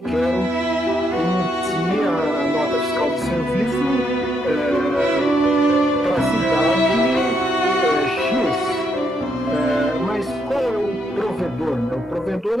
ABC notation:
X:1
M:3/4
L:1/16
Q:1/4=58
K:Em
V:1 name="Violin"
e4 f3 d e4 | B6 c e d4 | e4 f4 e f e d | c4 B6 z2 |]
V:2 name="Grand piano"
E,, B E G B E G, G B E F B | D,, B F B F B F B F B c B | C,, c E G c E G, G c E F c | B,,, e E G e E G, G B,,, B ^D B |]
V:3 name="Cello"
E4 F3 D E4 | B,6 C E D4 | E4 F4 E F E D | C4 B,6 z2 |]